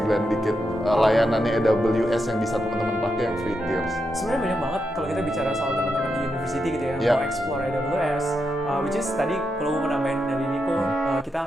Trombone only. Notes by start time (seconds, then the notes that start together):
Already playing: D3
0.24 C3
0.57 A2
0.91 A#2
1.57 D3
1.91 C3
7.68 D3
8.71 G3
9.04 A3
9.73 C#4
10.40 C#4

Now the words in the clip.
Glenn dikit Oh. layanannya AWS yang bisa teman-teman pakai yang free tiers. sebenarnya banyak banget kalau kita bicara soal teman-teman di university gitu ya, Ya. mau explore AWS, uh, which is tadi kalau gue mau nambahin dari Nico, uh, kita